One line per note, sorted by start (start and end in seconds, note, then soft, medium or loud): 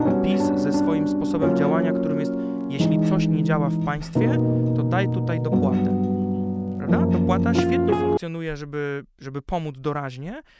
0.05 0.53 G3 soft
0.05 0.53 B3 soft
0.05 0.40 C#4 medium
0.05 0.53 F#4 medium
0.40 0.72 D4 medium
0.74 1.44 D4 medium
1.42 2.75 F#3 medium
1.42 2.75 A#3 soft
1.42 2.06 C#4 medium
1.42 2.75 F4 medium
2.79 3.77 E3 soft
2.79 3.77 G#3 soft
2.79 3.78 D#4 medium
4.15 4.62 B2 medium
4.15 4.62 A#3 soft
4.15 4.63 D#4 medium
5.51 5.98 G2 soft
5.51 5.99 F#3 soft
5.51 5.99 B3 medium
6.88 7.35 F#2 medium
6.88 7.35 F3 soft
6.88 7.35 A#3 medium
7.55 7.90 F4 medium
7.55 7.89 F4 medium
7.88 8.17 G#4 medium